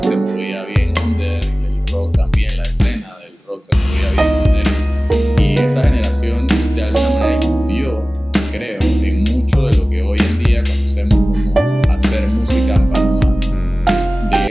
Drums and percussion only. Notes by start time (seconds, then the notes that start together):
0.03 closed hi-hat
0.76 kick
0.95 cross-stick, closed hi-hat
1.42 closed hi-hat
1.87 closed hi-hat
2.14 kick
2.34 kick, closed hi-hat
2.49 closed hi-hat
2.65 closed hi-hat
2.80 kick, snare
3.72 kick, closed hi-hat, crash
4.45 kick
4.65 snare, closed hi-hat
5.12 open hi-hat
5.38 kick
5.57 closed hi-hat
5.84 kick
6.04 closed hi-hat
6.49 snare, closed hi-hat
6.96 open hi-hat
7.42 closed hi-hat
8.34 snare, closed hi-hat
8.81 open hi-hat
9.26 closed hi-hat
9.53 kick
9.72 kick, closed hi-hat
10.18 snare, closed hi-hat
10.45 kick
10.65 open hi-hat
11.11 kick, closed hi-hat
11.84 kick
12.03 snare, closed hi-hat
12.50 open hi-hat
12.76 kick
12.95 closed hi-hat
13.22 kick
13.42 closed hi-hat
13.87 snare, closed hi-hat
14.34 open hi-hat